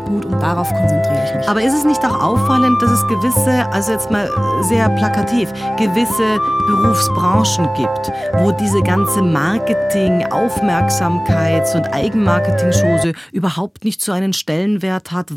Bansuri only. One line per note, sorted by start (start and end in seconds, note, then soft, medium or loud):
0.60 0.74 G5 medium
0.72 1.47 E5 medium
1.61 1.74 G5 medium
1.72 1.85 A5 medium
1.85 2.12 A5 medium
2.11 2.37 C6 medium
2.35 3.11 D6 loud
3.10 3.36 C6 medium
3.35 4.11 A5 medium
4.29 4.39 D6 medium
4.38 4.65 C6 loud
4.63 4.88 A5 medium
4.87 5.36 G5 medium
5.62 5.75 G5 medium
5.73 5.85 A5 medium
5.86 6.13 A5 medium
6.11 6.38 C6 medium
6.37 7.11 D6 loud
7.10 7.35 C6 medium
7.35 8.10 A5 medium
8.09 8.24 G5 medium
8.22 8.33 D5 medium
8.34 8.47 E5 medium
8.46 8.61 A5 medium
8.60 8.73 G5 medium
8.71 8.83 C6 medium
8.84 8.98 A5 medium
8.97 9.09 D6 medium
9.08 9.20 C6 medium
9.59 10.09 D5 medium
10.07 10.31 E5 medium
10.32 10.48 G5 medium
10.50 10.59 A5 medium
10.57 11.07 G5 medium
11.05 11.31 A5 medium
11.30 12.03 E5 medium
12.26 12.52 D5 medium
12.50 12.76 C5 medium
12.75 13.04 E5 loud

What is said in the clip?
gut und darauf konzentriere ich mich. Aber ist es nicht auch auffallend, dass es gewisse, also jetzt mal sehr plakativ, gewisse Berufsbranchen gibt, wo diese ganze Marketing, Aufmerksamkeits- und Eigenmarketing-Chose überhaupt nicht so einen Stellenwert hat,